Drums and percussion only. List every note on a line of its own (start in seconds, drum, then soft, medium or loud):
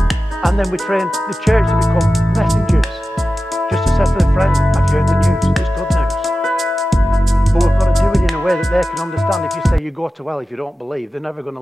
0.10 finger snap medium
0.10 kick loud
0.10 closed hi-hat medium
0.10 shaker soft
0.31 shaker soft
0.45 kick loud
0.45 shaker medium
0.64 closed hi-hat soft
0.64 shaker soft
0.79 closed hi-hat medium
0.79 shaker soft
0.99 shaker soft
1.14 shaker medium
1.33 closed hi-hat soft
1.33 shaker soft
1.47 kick loud
1.47 closed hi-hat medium
1.47 shaker soft
1.68 shaker soft
1.82 shaker medium
2.01 closed hi-hat soft
2.01 mid tom medium
2.01 shaker soft
2.15 closed hi-hat medium
2.15 shaker soft
2.35 closed hi-hat soft
2.35 shaker soft
2.49 mid tom medium
2.49 shaker medium
2.69 kick loud
2.69 closed hi-hat soft
2.69 shaker soft
2.84 finger snap medium
2.84 closed hi-hat medium
2.84 shaker soft
3.03 closed hi-hat soft
3.03 shaker soft
3.17 kick medium
3.17 shaker medium
3.37 closed hi-hat soft
3.37 shaker soft
3.52 closed hi-hat medium
3.52 shaker soft
3.71 mid tom medium
3.71 shaker soft
3.87 shaker medium
4.06 closed hi-hat soft
4.06 shaker soft
4.20 kick loud
4.20 closed hi-hat medium
4.20 shaker soft
4.41 shaker soft
4.55 shaker medium
4.74 kick medium
4.74 closed hi-hat soft
4.74 mid tom medium
4.74 shaker soft
4.88 closed hi-hat medium
4.88 shaker soft
5.08 closed hi-hat soft
5.08 shaker soft
5.22 mid tom medium
5.22 shaker medium
5.42 closed hi-hat soft
5.42 shaker soft
5.56 finger snap medium
5.56 kick loud
5.56 closed hi-hat medium
5.56 shaker soft
5.77 shaker soft
5.90 kick loud
5.90 shaker medium
6.10 closed hi-hat soft
6.10 shaker soft
6.24 closed hi-hat medium
6.24 shaker soft
6.45 shaker soft
6.59 shaker medium
6.78 closed hi-hat soft
6.78 shaker soft
6.92 kick loud
6.92 closed hi-hat medium
6.92 shaker soft
7.13 shaker soft
7.27 shaker medium
7.46 closed hi-hat soft
7.46 mid tom medium
7.46 shaker soft
7.61 closed hi-hat medium
7.61 shaker soft
7.81 closed hi-hat soft
7.81 shaker soft
7.96 shaker medium
8.15 kick loud
8.15 closed hi-hat soft
8.15 shaker soft
8.29 finger snap medium
8.29 closed hi-hat medium
8.29 shaker soft
8.50 shaker soft
8.63 kick medium
8.63 shaker medium
8.83 closed hi-hat soft
8.83 shaker soft
8.97 closed hi-hat medium
8.97 shaker soft
9.17 mid tom medium
9.17 shaker soft
9.32 shaker medium
9.51 closed hi-hat soft
9.51 shaker soft
9.65 kick loud
9.65 closed hi-hat medium
9.65 shaker soft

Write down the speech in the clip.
And then we train the church to become messengers. Yeah. Just to say to a friend, I've heard the news. It's good news. Yeah. But we've got to do it in a way that they can understand. If you say you go to hell if you don't believe, they're never going to